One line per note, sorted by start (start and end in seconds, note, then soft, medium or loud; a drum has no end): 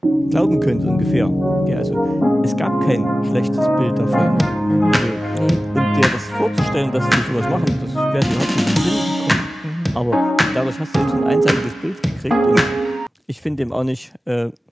0.03 2.20 D#2 medium
0.03 4.36 C#3 medium
0.03 2.20 D#3 medium
0.03 2.17 F#3 medium
0.03 2.20 F#3 medium
0.03 0.14 F#3 medium
0.03 2.18 C#4 medium
0.03 2.18 D#4 medium
0.03 0.14 F#4 medium
0.44 0.65 G#3 medium
0.44 0.65 G#4 medium
0.85 0.96 F#3 medium
0.85 0.96 F#4 medium
1.40 1.61 F#3 medium
1.40 1.60 F#4 medium
1.94 2.05 A#3 medium
1.94 2.05 A#4 medium
2.21 4.38 A#2 medium
2.21 4.09 G#3 medium
2.21 8.72 G#3 medium
2.21 2.32 G#3 medium
2.21 4.09 A#3 medium
2.21 4.09 C4 medium
2.21 4.09 C#4 medium
2.21 2.32 G#4 medium
2.63 2.84 F3 medium
2.63 2.83 F4 medium
3.04 3.14 F3 medium
3.04 3.14 F4 medium
3.58 3.78 D#4 medium
3.58 3.79 D#5 medium
4.12 4.23 F3 medium
4.12 4.39 G#3 soft
4.12 4.40 A#3 soft
4.12 4.40 C4 soft
4.12 4.40 C#4 medium
4.12 4.23 F4 medium
4.40 6.54 G#2 medium
4.40 6.56 G#2 medium
4.40 6.54 F3 medium
4.40 4.51 F3 medium
4.40 6.54 G#3 medium
4.40 6.54 D#4 medium
4.40 4.50 F4 medium
4.40 kick loud
4.81 5.02 G#3 medium
4.81 5.01 G#4 medium
4.94 kick loud
4.94 snare medium
4.94 clap loud
5.22 5.33 F3 medium
5.22 5.32 F4 medium
5.49 kick loud
5.76 5.97 F3 medium
5.76 5.97 F4 medium
6.04 kick loud
6.04 snare medium
6.04 clap loud
6.31 6.42 A#3 medium
6.31 6.41 A#4 medium
6.57 8.74 A#2 medium
6.57 8.72 C#3 medium
6.57 8.74 C#3 medium
6.57 8.72 G#3 medium
6.57 6.69 G#3 medium
6.57 8.72 A#3 medium
6.57 8.72 C4 medium
6.57 6.68 G#4 loud
6.57 kick loud
6.99 7.20 F3 medium
6.99 7.19 F4 medium
7.13 kick loud
7.13 snare medium
7.13 clap loud
7.40 7.51 F3 medium
7.40 7.50 F4 medium
7.67 kick loud
7.95 8.15 D#4 medium
7.95 8.15 D#5 medium
8.22 8.61 F3 medium
8.22 8.60 F4 medium
8.22 kick loud
8.22 snare medium
8.31 snare medium
8.40 snare medium
8.49 snare medium
8.58 snare medium
8.67 snare medium
8.76 9.41 F#3 medium
8.76 9.41 C#4 medium
8.76 9.41 D#4 medium
8.76 kick loud
8.76 crash medium
9.31 kick loud
9.31 snare medium
9.31 clap loud
9.86 kick loud
10.12 10.61 F#3 medium
10.12 10.61 C#4 medium
10.12 10.61 D#4 medium
10.40 kick loud
10.40 snare medium
10.40 clap loud
10.94 11.59 A#3 medium
10.94 11.59 C4 medium
10.94 11.60 C#4 medium
10.94 11.60 G#4 loud
10.94 kick loud
11.49 kick loud
11.49 snare medium
11.49 clap loud
12.04 kick loud
12.31 12.79 A#3 medium
12.31 12.80 C4 medium
12.31 12.80 C#4 medium
12.31 12.80 G#4 medium
12.58 12.83 F5 medium
12.58 kick loud
12.58 snare medium
12.58 clap loud
12.85 13.07 A#5 medium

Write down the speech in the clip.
glauben können, so ungefähr. Ja, also es gab kein schlechtes Bild davon. Mhm, mh. Also nee. und dir das vorzustellen, dass die sowas machen, das wäre dir überhaupt nicht in den Sinn gekommen. Mhm. Aber dadurch hast du eben so ein einseitiges Bild gekriegt und ich finde eben auch nicht, äh,